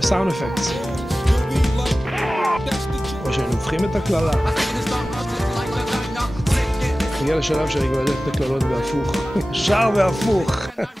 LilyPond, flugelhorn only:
\new Staff \with { instrumentName = "Flugelhorn" } { \time 4/4 \key c \mixolydian \tempo 4 = 112 bes'4 bes'8 f'8 g'8 a'4 r8 | a'4 g'4 g'8 a'4 r8 | a'4 a'8 f'8 g'8 a'4 r8 | a'4 a'8 f'8 a'8 c''4 r8 |
bes'4 bes'8 f'8 g'8 a'4 r8 | }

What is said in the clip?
סאונד אפקטס. או שהיינו הופכים את הקללה. הגיע לשלב שאני כבר ידעתי את הקללות בהפוך, ישר והפוך.